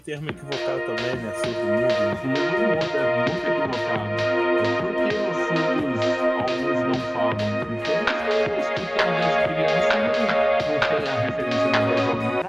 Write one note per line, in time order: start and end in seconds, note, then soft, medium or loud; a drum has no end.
0.29 8.38 F4 medium
0.29 12.42 D#5 medium
0.29 kick loud
0.48 8.71 A#4 medium
0.48 8.98 D#5 medium
0.48 open hi-hat medium
0.98 open hi-hat medium
1.13 kick medium
1.44 kick medium
1.44 open hi-hat loud
1.90 open hi-hat loud
2.12 kick loud
2.35 open hi-hat medium
2.74 kick medium
2.81 open hi-hat loud
3.27 kick medium
3.27 open hi-hat medium
3.65 kick loud
3.73 7.62 C4 medium
3.73 open hi-hat loud
3.96 kick loud
4.19 open hi-hat medium
4.65 open hi-hat medium
4.80 kick loud
5.10 kick loud
5.10 open hi-hat medium
5.56 open hi-hat medium
5.79 kick loud
6.02 open hi-hat medium
6.40 kick medium
6.48 open hi-hat medium
6.93 kick medium
6.93 open hi-hat medium
7.32 kick loud
7.39 open hi-hat medium
7.62 11.29 A#3 medium
7.62 kick loud
7.75 12.05 G#4 medium
7.75 12.42 C#5 medium
7.85 open hi-hat medium
8.07 11.29 F5 medium
8.07 clap loud
8.31 open hi-hat medium
8.46 kick loud
8.77 kick medium
8.77 open hi-hat medium
9.00 clap loud
9.22 open hi-hat medium
9.45 kick loud
9.68 open hi-hat medium
9.91 clap loud
10.06 kick medium
10.14 open hi-hat medium
10.29 clap medium
10.60 kick medium
10.60 open hi-hat medium
10.83 clap loud
10.98 kick medium
11.06 open hi-hat medium
11.28 12.42 C#4 medium
11.28 kick loud
11.40 12.42 F#4 medium
11.40 12.42 D#6 medium
11.51 open hi-hat loud
11.72 12.42 B4 medium
11.72 clap loud
11.97 open hi-hat loud
12.13 kick medium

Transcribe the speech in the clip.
termo equivocado também, né? Surdo mudo. Né? Surdo mudo, é muito equivocado. É porque os surdos, alguns não falam? Porque eles não escutam desde criança, não, não tem a referência da voz de alguém para